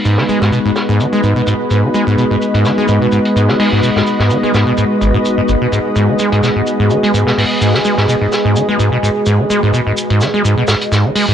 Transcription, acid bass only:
X:1
M:4/4
L:1/16
Q:"Swing 16ths" 1/4=127
K:G#m
V:1 name="Acid bass" clef=bass
G,, D, G, G,, B,, G,, z G,, D, G, G,, B,, G,, z G,, D, | G, G,, B,, G,, z G,, D, G, G,, B,, G,, z G,, D, G, G,, | B,, G,, z G,, D, G, G,, B,, G,, z G,,, G,, z G,, G,,, B,, | G,, z G,, D, G, G,, B,, G,, z G,, D, G, G,, B,, G,, z |
G,, D, G, G,, B,, G,, z G,, D, G, G,, B,, G,, z G,, D, | G, G,, B,, G,, z G,, D, G, G,, B,, G,, z G,, D, G, G,, |]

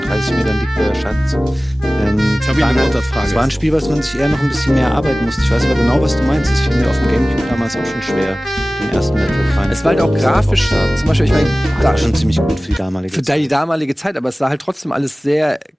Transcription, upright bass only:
X:1
M:3/4
L:1/8
Q:"Swing" 1/4=169
K:Cdor
V:1 name="Upright bass" clef=bass
C,,6 | C,,6 | C,,6 | G,,,6 |
C,,4 B,,,2 | C,,6 | C,,4- C,, z | G,,,6 |
[K:Bbdor] B,,,2 D,,2 C,,2 | B,,,2 A,,,2 G,,,2 | F,,,2 A,,,2 C,,2 | D,,2 E,,2 F,, z |]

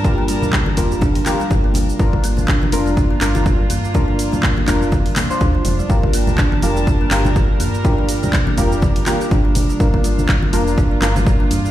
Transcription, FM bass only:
X:1
M:4/4
L:1/8
Q:"Swing 16ths" 1/4=123
K:Gm
V:1 name="FM bass" clef=bass
G,,3 F,,,2 z G,,,2 | G,,,3 F,,,2 G,,,2 G,,- | G,,3 F,,,2 z D,, F,,, | G,,,3 F,,,2 G,,,2 G,,- |
G,,3 F,,,2 z G,,,2 | G,,,3 F,,,2 G,,,2 G,, |]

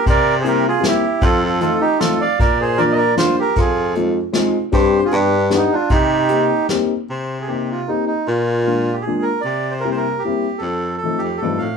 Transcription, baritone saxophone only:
X:1
M:3/4
L:1/8
Q:1/4=153
K:Cm
V:1 name="Baritone saxophone" clef=bass
C,6 | F,,4- F,, z | B,,6 | F,,6 |
G,,2 G,,4 | C,4- C, z | C,6 | B,,6 |
C,6 | F,,3 F,, G,, =A,, |]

